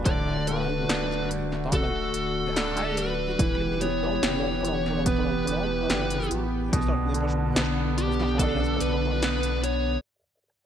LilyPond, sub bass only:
\new Staff \with { instrumentName = "Sub bass" } { \clef bass \time 4/4 \key b \minor \tempo 4 = 72 d,,4 d,,4. d,,4. | e,,4 e,,4. e,,8 fis,,8 a,,8 | b,,4 b,,4. b,,4. | }